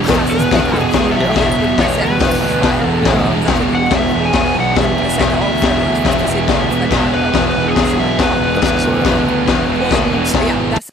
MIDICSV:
0, 0, Header, 1, 5, 480
1, 0, Start_track
1, 0, Tempo, 427046
1, 581, Time_signature, 4, 2, 24, 8
1, 12129, End_track
2, 0, Start_track
2, 0, Title_t, "Electric slide guitar"
2, 0, Program_c, 0, 29
2, 353, Note_on_c, 0, 71, 94
2, 836, Note_off_c, 0, 71, 0
2, 836, Note_on_c, 0, 69, 94
2, 904, Note_on_c, 0, 68, 91
2, 963, Note_off_c, 0, 69, 0
2, 1251, Note_on_c, 0, 76, 94
2, 1292, Note_off_c, 0, 68, 0
2, 1522, Note_off_c, 0, 76, 0
2, 1548, Note_on_c, 0, 76, 91
2, 2023, Note_on_c, 0, 73, 92
2, 2035, Note_off_c, 0, 76, 0
2, 2265, Note_off_c, 0, 73, 0
2, 2267, Note_on_c, 0, 71, 80
2, 3211, Note_off_c, 0, 71, 0
2, 3211, Note_on_c, 0, 69, 80
2, 3651, Note_off_c, 0, 69, 0
2, 4212, Note_on_c, 0, 78, 92
2, 4436, Note_off_c, 0, 78, 0
2, 4448, Note_on_c, 0, 76, 96
2, 4779, Note_on_c, 0, 80, 105
2, 4798, Note_off_c, 0, 76, 0
2, 5143, Note_off_c, 0, 80, 0
2, 5172, Note_on_c, 0, 78, 95
2, 5386, Note_off_c, 0, 78, 0
2, 5390, Note_on_c, 0, 76, 93
2, 6054, Note_off_c, 0, 76, 0
2, 6084, Note_on_c, 0, 76, 103
2, 8023, Note_on_c, 0, 71, 91
2, 8065, Note_off_c, 0, 76, 0
2, 8352, Note_off_c, 0, 71, 0
2, 8423, Note_on_c, 0, 71, 83
2, 8632, Note_on_c, 0, 68, 87
2, 8644, Note_off_c, 0, 71, 0
2, 8958, Note_off_c, 0, 68, 0
2, 8986, Note_on_c, 0, 76, 85
2, 9203, Note_on_c, 0, 71, 73
2, 9227, Note_off_c, 0, 76, 0
2, 11574, Note_off_c, 0, 71, 0
2, 12129, End_track
3, 0, Start_track
3, 0, Title_t, "Distorted electric guitar"
3, 0, Program_c, 1, 30
3, 0, Note_on_c, 1, 47, 66
3, 0, Note_on_c, 1, 52, 74
3, 110, Note_on_c, 1, 40, 69
3, 119, Note_off_c, 1, 47, 0
3, 133, Note_on_c, 1, 47, 69
3, 138, Note_off_c, 1, 52, 0
3, 142, Note_on_c, 1, 52, 83
3, 566, Note_off_c, 1, 40, 0
3, 570, Note_off_c, 1, 47, 0
3, 571, Note_on_c, 1, 40, 89
3, 584, Note_on_c, 1, 47, 100
3, 597, Note_off_c, 1, 52, 0
3, 601, Note_on_c, 1, 52, 96
3, 816, Note_off_c, 1, 52, 0
3, 820, Note_on_c, 1, 52, 70
3, 837, Note_off_c, 1, 47, 0
3, 851, Note_on_c, 1, 47, 50
3, 1061, Note_off_c, 1, 40, 0
3, 1065, Note_on_c, 1, 40, 96
3, 1071, Note_off_c, 1, 47, 0
3, 1084, Note_on_c, 1, 47, 103
3, 1097, Note_off_c, 1, 52, 0
3, 1101, Note_on_c, 1, 52, 96
3, 1287, Note_off_c, 1, 52, 0
3, 1291, Note_on_c, 1, 52, 68
3, 1314, Note_off_c, 1, 47, 0
3, 1327, Note_on_c, 1, 47, 59
3, 1769, Note_off_c, 1, 52, 0
3, 1773, Note_on_c, 1, 52, 72
3, 1794, Note_off_c, 1, 47, 0
3, 1808, Note_on_c, 1, 47, 66
3, 2007, Note_off_c, 1, 40, 0
3, 2011, Note_on_c, 1, 40, 67
3, 2018, Note_off_c, 1, 47, 0
3, 2032, Note_on_c, 1, 47, 73
3, 2042, Note_off_c, 1, 52, 0
3, 2047, Note_on_c, 1, 52, 74
3, 2469, Note_off_c, 1, 40, 0
3, 2474, Note_on_c, 1, 40, 89
3, 2484, Note_off_c, 1, 47, 0
3, 2497, Note_on_c, 1, 47, 98
3, 2514, Note_off_c, 1, 52, 0
3, 2518, Note_on_c, 1, 52, 99
3, 2710, Note_off_c, 1, 52, 0
3, 2714, Note_on_c, 1, 52, 69
3, 2731, Note_off_c, 1, 47, 0
3, 2744, Note_on_c, 1, 47, 55
3, 2947, Note_off_c, 1, 40, 0
3, 2952, Note_on_c, 1, 40, 92
3, 2958, Note_off_c, 1, 47, 0
3, 2971, Note_on_c, 1, 47, 93
3, 2980, Note_off_c, 1, 52, 0
3, 2985, Note_on_c, 1, 52, 112
3, 3185, Note_off_c, 1, 52, 0
3, 3189, Note_on_c, 1, 52, 69
3, 3203, Note_off_c, 1, 47, 0
3, 3216, Note_on_c, 1, 47, 57
3, 3679, Note_off_c, 1, 52, 0
3, 3683, Note_on_c, 1, 52, 77
3, 3709, Note_off_c, 1, 47, 0
3, 3723, Note_on_c, 1, 47, 59
3, 3901, Note_off_c, 1, 40, 0
3, 3905, Note_on_c, 1, 40, 72
3, 3915, Note_off_c, 1, 47, 0
3, 3929, Note_on_c, 1, 47, 76
3, 3947, Note_off_c, 1, 52, 0
3, 3951, Note_on_c, 1, 52, 83
3, 4400, Note_off_c, 1, 40, 0
3, 4404, Note_on_c, 1, 40, 82
3, 4412, Note_off_c, 1, 47, 0
3, 4426, Note_on_c, 1, 47, 95
3, 4432, Note_off_c, 1, 52, 0
3, 4436, Note_on_c, 1, 52, 105
3, 4644, Note_off_c, 1, 52, 0
3, 4649, Note_on_c, 1, 52, 61
3, 4670, Note_off_c, 1, 47, 0
3, 4683, Note_on_c, 1, 47, 51
3, 4877, Note_off_c, 1, 40, 0
3, 4881, Note_on_c, 1, 40, 94
3, 4886, Note_off_c, 1, 47, 0
3, 4900, Note_on_c, 1, 47, 91
3, 4912, Note_off_c, 1, 52, 0
3, 4917, Note_on_c, 1, 52, 101
3, 5117, Note_off_c, 1, 52, 0
3, 5121, Note_on_c, 1, 52, 72
3, 5133, Note_off_c, 1, 47, 0
3, 5147, Note_on_c, 1, 47, 61
3, 5597, Note_off_c, 1, 52, 0
3, 5602, Note_on_c, 1, 52, 83
3, 5632, Note_off_c, 1, 47, 0
3, 5645, Note_on_c, 1, 47, 66
3, 5819, Note_off_c, 1, 40, 0
3, 5823, Note_on_c, 1, 40, 72
3, 5824, Note_off_c, 1, 47, 0
3, 5838, Note_on_c, 1, 47, 74
3, 5856, Note_off_c, 1, 52, 0
3, 5861, Note_on_c, 1, 52, 80
3, 6324, Note_off_c, 1, 40, 0
3, 6328, Note_on_c, 1, 40, 91
3, 6329, Note_off_c, 1, 47, 0
3, 6342, Note_on_c, 1, 47, 102
3, 6353, Note_off_c, 1, 52, 0
3, 6358, Note_on_c, 1, 52, 107
3, 6552, Note_off_c, 1, 52, 0
3, 6556, Note_on_c, 1, 52, 68
3, 6577, Note_off_c, 1, 47, 0
3, 6591, Note_on_c, 1, 47, 52
3, 6799, Note_off_c, 1, 40, 0
3, 6803, Note_on_c, 1, 40, 98
3, 6809, Note_off_c, 1, 47, 0
3, 6823, Note_on_c, 1, 47, 99
3, 6834, Note_off_c, 1, 52, 0
3, 6838, Note_on_c, 1, 52, 99
3, 7024, Note_off_c, 1, 52, 0
3, 7029, Note_on_c, 1, 52, 75
3, 7050, Note_off_c, 1, 47, 0
3, 7064, Note_on_c, 1, 47, 58
3, 7518, Note_off_c, 1, 52, 0
3, 7523, Note_on_c, 1, 52, 78
3, 7541, Note_off_c, 1, 47, 0
3, 7554, Note_on_c, 1, 47, 64
3, 7752, Note_off_c, 1, 40, 0
3, 7757, Note_on_c, 1, 40, 70
3, 7769, Note_off_c, 1, 47, 0
3, 7783, Note_on_c, 1, 47, 76
3, 7788, Note_off_c, 1, 52, 0
3, 7792, Note_on_c, 1, 52, 79
3, 8228, Note_off_c, 1, 40, 0
3, 8232, Note_on_c, 1, 40, 98
3, 8245, Note_off_c, 1, 47, 0
3, 8258, Note_on_c, 1, 47, 101
3, 8263, Note_off_c, 1, 52, 0
3, 8267, Note_on_c, 1, 52, 117
3, 8486, Note_off_c, 1, 52, 0
3, 8491, Note_on_c, 1, 52, 72
3, 8519, Note_off_c, 1, 47, 0
3, 8533, Note_on_c, 1, 47, 59
3, 8723, Note_off_c, 1, 40, 0
3, 8728, Note_on_c, 1, 40, 86
3, 8742, Note_off_c, 1, 47, 0
3, 8756, Note_on_c, 1, 47, 90
3, 8757, Note_off_c, 1, 52, 0
3, 8762, Note_on_c, 1, 52, 102
3, 8947, Note_off_c, 1, 52, 0
3, 8952, Note_on_c, 1, 52, 65
3, 8981, Note_off_c, 1, 47, 0
3, 8995, Note_on_c, 1, 47, 57
3, 9434, Note_off_c, 1, 52, 0
3, 9438, Note_on_c, 1, 52, 83
3, 9464, Note_off_c, 1, 47, 0
3, 9478, Note_on_c, 1, 47, 63
3, 9666, Note_off_c, 1, 40, 0
3, 9670, Note_off_c, 1, 47, 0
3, 9670, Note_on_c, 1, 40, 73
3, 9683, Note_on_c, 1, 47, 76
3, 9696, Note_off_c, 1, 52, 0
3, 9700, Note_on_c, 1, 52, 80
3, 10136, Note_off_c, 1, 40, 0
3, 10150, Note_on_c, 1, 40, 87
3, 10165, Note_off_c, 1, 47, 0
3, 10169, Note_off_c, 1, 52, 0
3, 10178, Note_on_c, 1, 47, 104
3, 10182, Note_on_c, 1, 52, 108
3, 10388, Note_off_c, 1, 52, 0
3, 10402, Note_on_c, 1, 52, 69
3, 10427, Note_off_c, 1, 47, 0
3, 10441, Note_on_c, 1, 47, 56
3, 10637, Note_off_c, 1, 40, 0
3, 10650, Note_on_c, 1, 40, 96
3, 10656, Note_off_c, 1, 47, 0
3, 10669, Note_on_c, 1, 47, 88
3, 10674, Note_off_c, 1, 52, 0
3, 10687, Note_on_c, 1, 52, 109
3, 10883, Note_off_c, 1, 52, 0
3, 10896, Note_on_c, 1, 52, 64
3, 10921, Note_off_c, 1, 47, 0
3, 10934, Note_on_c, 1, 47, 57
3, 11137, Note_off_c, 1, 40, 0
3, 11365, Note_off_c, 1, 52, 0
3, 11378, Note_on_c, 1, 52, 77
3, 11399, Note_off_c, 1, 47, 0
3, 11413, Note_on_c, 1, 47, 68
3, 11624, Note_on_c, 1, 40, 72
3, 11625, Note_off_c, 1, 47, 0
3, 11638, Note_on_c, 1, 47, 72
3, 11647, Note_off_c, 1, 52, 0
3, 11661, Note_on_c, 1, 52, 77
3, 12092, Note_off_c, 1, 40, 0
3, 12096, Note_off_c, 1, 47, 0
3, 12100, Note_off_c, 1, 52, 0
3, 12129, End_track
4, 0, Start_track
4, 0, Title_t, "Fingered electric bass"
4, 0, Program_c, 2, 33
4, 101, Note_on_c, 2, 28, 92
4, 326, Note_off_c, 2, 28, 0
4, 332, Note_on_c, 2, 28, 87
4, 561, Note_off_c, 2, 28, 0
4, 580, Note_on_c, 2, 28, 85
4, 805, Note_off_c, 2, 28, 0
4, 812, Note_on_c, 2, 28, 84
4, 1040, Note_off_c, 2, 28, 0
4, 1054, Note_on_c, 2, 28, 90
4, 1276, Note_off_c, 2, 28, 0
4, 1283, Note_on_c, 2, 35, 86
4, 1510, Note_off_c, 2, 35, 0
4, 1516, Note_on_c, 2, 28, 85
4, 1751, Note_off_c, 2, 28, 0
4, 1762, Note_on_c, 2, 28, 89
4, 1982, Note_off_c, 2, 28, 0
4, 1988, Note_on_c, 2, 28, 88
4, 2226, Note_off_c, 2, 28, 0
4, 2243, Note_on_c, 2, 38, 86
4, 2468, Note_off_c, 2, 38, 0
4, 2475, Note_on_c, 2, 28, 93
4, 2709, Note_off_c, 2, 28, 0
4, 2714, Note_on_c, 2, 38, 86
4, 2947, Note_off_c, 2, 38, 0
4, 2953, Note_on_c, 2, 28, 81
4, 3187, Note_off_c, 2, 28, 0
4, 3202, Note_on_c, 2, 28, 85
4, 3423, Note_off_c, 2, 28, 0
4, 3429, Note_on_c, 2, 38, 83
4, 3664, Note_off_c, 2, 38, 0
4, 3679, Note_on_c, 2, 28, 92
4, 3904, Note_off_c, 2, 28, 0
4, 3910, Note_on_c, 2, 28, 89
4, 4144, Note_off_c, 2, 28, 0
4, 4165, Note_on_c, 2, 28, 82
4, 4392, Note_off_c, 2, 28, 0
4, 4399, Note_on_c, 2, 28, 80
4, 4629, Note_off_c, 2, 28, 0
4, 4660, Note_on_c, 2, 28, 80
4, 4862, Note_off_c, 2, 28, 0
4, 4868, Note_on_c, 2, 28, 89
4, 5103, Note_off_c, 2, 28, 0
4, 5126, Note_on_c, 2, 35, 85
4, 5339, Note_off_c, 2, 35, 0
4, 5346, Note_on_c, 2, 28, 91
4, 5581, Note_off_c, 2, 28, 0
4, 5626, Note_on_c, 2, 28, 87
4, 5830, Note_off_c, 2, 28, 0
4, 5836, Note_on_c, 2, 28, 84
4, 6067, Note_off_c, 2, 28, 0
4, 6099, Note_on_c, 2, 38, 78
4, 6314, Note_off_c, 2, 38, 0
4, 6321, Note_on_c, 2, 28, 88
4, 6549, Note_off_c, 2, 28, 0
4, 6563, Note_on_c, 2, 38, 83
4, 6786, Note_off_c, 2, 38, 0
4, 6793, Note_on_c, 2, 28, 89
4, 7025, Note_off_c, 2, 28, 0
4, 7061, Note_on_c, 2, 28, 91
4, 7272, Note_off_c, 2, 28, 0
4, 7279, Note_on_c, 2, 38, 95
4, 7509, Note_off_c, 2, 38, 0
4, 7543, Note_on_c, 2, 28, 87
4, 7753, Note_off_c, 2, 28, 0
4, 7760, Note_on_c, 2, 28, 91
4, 7990, Note_off_c, 2, 28, 0
4, 8019, Note_on_c, 2, 28, 86
4, 8240, Note_off_c, 2, 28, 0
4, 8246, Note_on_c, 2, 28, 87
4, 8474, Note_off_c, 2, 28, 0
4, 8493, Note_on_c, 2, 28, 87
4, 8718, Note_off_c, 2, 28, 0
4, 8728, Note_on_c, 2, 28, 93
4, 8955, Note_off_c, 2, 28, 0
4, 8968, Note_on_c, 2, 35, 88
4, 9193, Note_off_c, 2, 35, 0
4, 9200, Note_on_c, 2, 28, 90
4, 9425, Note_off_c, 2, 28, 0
4, 9431, Note_on_c, 2, 28, 88
4, 9668, Note_off_c, 2, 28, 0
4, 9685, Note_on_c, 2, 28, 91
4, 9907, Note_off_c, 2, 28, 0
4, 9914, Note_on_c, 2, 38, 85
4, 10151, Note_off_c, 2, 38, 0
4, 10168, Note_on_c, 2, 28, 85
4, 10382, Note_off_c, 2, 28, 0
4, 10389, Note_on_c, 2, 38, 79
4, 10629, Note_off_c, 2, 38, 0
4, 10649, Note_on_c, 2, 28, 86
4, 10880, Note_off_c, 2, 28, 0
4, 10887, Note_on_c, 2, 28, 93
4, 11120, Note_off_c, 2, 28, 0
4, 11135, Note_on_c, 2, 38, 89
4, 11356, Note_off_c, 2, 38, 0
4, 11363, Note_on_c, 2, 28, 91
4, 11599, Note_off_c, 2, 28, 0
4, 11615, Note_on_c, 2, 28, 86
4, 11833, Note_off_c, 2, 28, 0
4, 11840, Note_on_c, 2, 32, 78
4, 12078, Note_off_c, 2, 32, 0
4, 12089, Note_on_c, 2, 33, 88
4, 12129, Note_off_c, 2, 33, 0
4, 12129, End_track
5, 0, Start_track
5, 0, Title_t, "Drums"
5, 90, Note_on_c, 9, 46, 64
5, 100, Note_on_c, 9, 36, 109
5, 103, Note_on_c, 9, 38, 107
5, 203, Note_off_c, 9, 46, 0
5, 213, Note_off_c, 9, 36, 0
5, 215, Note_off_c, 9, 38, 0
5, 578, Note_on_c, 9, 36, 121
5, 578, Note_on_c, 9, 46, 65
5, 590, Note_on_c, 9, 38, 118
5, 690, Note_off_c, 9, 36, 0
5, 690, Note_off_c, 9, 46, 0
5, 703, Note_off_c, 9, 38, 0
5, 1047, Note_on_c, 9, 46, 55
5, 1053, Note_on_c, 9, 36, 111
5, 1059, Note_on_c, 9, 38, 116
5, 1159, Note_off_c, 9, 46, 0
5, 1165, Note_off_c, 9, 36, 0
5, 1172, Note_off_c, 9, 38, 0
5, 1520, Note_on_c, 9, 46, 59
5, 1528, Note_on_c, 9, 36, 110
5, 1533, Note_on_c, 9, 38, 110
5, 1633, Note_off_c, 9, 46, 0
5, 1640, Note_off_c, 9, 36, 0
5, 1645, Note_off_c, 9, 38, 0
5, 1996, Note_on_c, 9, 46, 51
5, 2001, Note_on_c, 9, 36, 110
5, 2008, Note_on_c, 9, 38, 105
5, 2108, Note_off_c, 9, 46, 0
5, 2113, Note_off_c, 9, 36, 0
5, 2121, Note_off_c, 9, 38, 0
5, 2470, Note_on_c, 9, 46, 57
5, 2479, Note_on_c, 9, 36, 112
5, 2482, Note_on_c, 9, 38, 113
5, 2582, Note_off_c, 9, 46, 0
5, 2592, Note_off_c, 9, 36, 0
5, 2595, Note_off_c, 9, 38, 0
5, 2954, Note_on_c, 9, 46, 53
5, 2959, Note_on_c, 9, 36, 114
5, 2966, Note_on_c, 9, 38, 116
5, 3066, Note_off_c, 9, 46, 0
5, 3071, Note_off_c, 9, 36, 0
5, 3079, Note_off_c, 9, 38, 0
5, 3426, Note_on_c, 9, 46, 61
5, 3434, Note_on_c, 9, 36, 115
5, 3438, Note_on_c, 9, 38, 110
5, 3538, Note_off_c, 9, 46, 0
5, 3546, Note_off_c, 9, 36, 0
5, 3551, Note_off_c, 9, 38, 0
5, 3901, Note_on_c, 9, 46, 56
5, 3912, Note_on_c, 9, 36, 112
5, 3914, Note_on_c, 9, 38, 106
5, 4014, Note_off_c, 9, 46, 0
5, 4024, Note_off_c, 9, 36, 0
5, 4026, Note_off_c, 9, 38, 0
5, 4387, Note_on_c, 9, 46, 67
5, 4393, Note_on_c, 9, 36, 123
5, 4399, Note_on_c, 9, 38, 113
5, 4499, Note_off_c, 9, 46, 0
5, 4506, Note_off_c, 9, 36, 0
5, 4512, Note_off_c, 9, 38, 0
5, 4863, Note_on_c, 9, 46, 60
5, 4874, Note_on_c, 9, 36, 109
5, 4876, Note_on_c, 9, 38, 108
5, 4976, Note_off_c, 9, 46, 0
5, 4987, Note_off_c, 9, 36, 0
5, 4988, Note_off_c, 9, 38, 0
5, 5344, Note_on_c, 9, 46, 59
5, 5356, Note_on_c, 9, 36, 109
5, 5357, Note_on_c, 9, 38, 115
5, 5457, Note_off_c, 9, 46, 0
5, 5468, Note_off_c, 9, 36, 0
5, 5469, Note_off_c, 9, 38, 0
5, 5838, Note_on_c, 9, 36, 107
5, 5839, Note_on_c, 9, 46, 54
5, 5851, Note_on_c, 9, 38, 105
5, 5951, Note_off_c, 9, 36, 0
5, 5951, Note_off_c, 9, 46, 0
5, 5964, Note_off_c, 9, 38, 0
5, 6318, Note_on_c, 9, 36, 119
5, 6321, Note_on_c, 9, 46, 57
5, 6333, Note_on_c, 9, 38, 110
5, 6431, Note_off_c, 9, 36, 0
5, 6433, Note_off_c, 9, 46, 0
5, 6446, Note_off_c, 9, 38, 0
5, 6796, Note_on_c, 9, 46, 54
5, 6799, Note_on_c, 9, 36, 105
5, 6809, Note_on_c, 9, 38, 115
5, 6909, Note_off_c, 9, 46, 0
5, 6912, Note_off_c, 9, 36, 0
5, 6921, Note_off_c, 9, 38, 0
5, 7284, Note_on_c, 9, 36, 114
5, 7284, Note_on_c, 9, 46, 56
5, 7296, Note_on_c, 9, 38, 109
5, 7396, Note_off_c, 9, 36, 0
5, 7396, Note_off_c, 9, 46, 0
5, 7409, Note_off_c, 9, 38, 0
5, 7764, Note_on_c, 9, 36, 107
5, 7766, Note_on_c, 9, 46, 57
5, 7778, Note_on_c, 9, 38, 101
5, 7877, Note_off_c, 9, 36, 0
5, 7878, Note_off_c, 9, 46, 0
5, 7890, Note_off_c, 9, 38, 0
5, 8247, Note_on_c, 9, 36, 115
5, 8248, Note_on_c, 9, 46, 63
5, 8260, Note_on_c, 9, 38, 115
5, 8359, Note_off_c, 9, 36, 0
5, 8360, Note_off_c, 9, 46, 0
5, 8373, Note_off_c, 9, 38, 0
5, 8722, Note_on_c, 9, 46, 63
5, 8725, Note_on_c, 9, 36, 106
5, 8735, Note_on_c, 9, 38, 109
5, 8835, Note_off_c, 9, 46, 0
5, 8837, Note_off_c, 9, 36, 0
5, 8847, Note_off_c, 9, 38, 0
5, 9200, Note_on_c, 9, 46, 61
5, 9206, Note_on_c, 9, 36, 116
5, 9213, Note_on_c, 9, 38, 113
5, 9313, Note_off_c, 9, 46, 0
5, 9318, Note_off_c, 9, 36, 0
5, 9325, Note_off_c, 9, 38, 0
5, 9682, Note_on_c, 9, 46, 57
5, 9688, Note_on_c, 9, 36, 111
5, 9695, Note_on_c, 9, 38, 111
5, 9795, Note_off_c, 9, 46, 0
5, 9801, Note_off_c, 9, 36, 0
5, 9807, Note_off_c, 9, 38, 0
5, 10170, Note_on_c, 9, 36, 118
5, 10170, Note_on_c, 9, 46, 62
5, 10183, Note_on_c, 9, 38, 122
5, 10283, Note_off_c, 9, 36, 0
5, 10283, Note_off_c, 9, 46, 0
5, 10295, Note_off_c, 9, 38, 0
5, 10645, Note_on_c, 9, 46, 52
5, 10652, Note_on_c, 9, 36, 101
5, 10657, Note_on_c, 9, 38, 105
5, 10757, Note_off_c, 9, 46, 0
5, 10765, Note_off_c, 9, 36, 0
5, 10769, Note_off_c, 9, 38, 0
5, 11137, Note_on_c, 9, 36, 116
5, 11139, Note_on_c, 9, 46, 52
5, 11151, Note_on_c, 9, 38, 117
5, 11250, Note_off_c, 9, 36, 0
5, 11251, Note_off_c, 9, 46, 0
5, 11263, Note_off_c, 9, 38, 0
5, 11617, Note_on_c, 9, 46, 53
5, 11620, Note_on_c, 9, 36, 107
5, 11629, Note_on_c, 9, 38, 113
5, 11729, Note_off_c, 9, 46, 0
5, 11733, Note_off_c, 9, 36, 0
5, 11741, Note_off_c, 9, 38, 0
5, 12092, Note_on_c, 9, 49, 64
5, 12129, Note_off_c, 9, 49, 0
5, 12129, End_track
0, 0, End_of_file